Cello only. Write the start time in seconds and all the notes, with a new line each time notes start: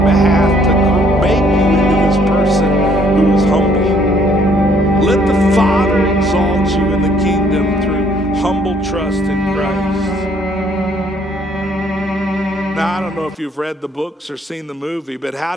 0.06 B3
1.20 B3
2.28 G3
3.39 F#3
4.52 G3
7.32 G#3
8.96 G3
10.07 F#3
11.15 G3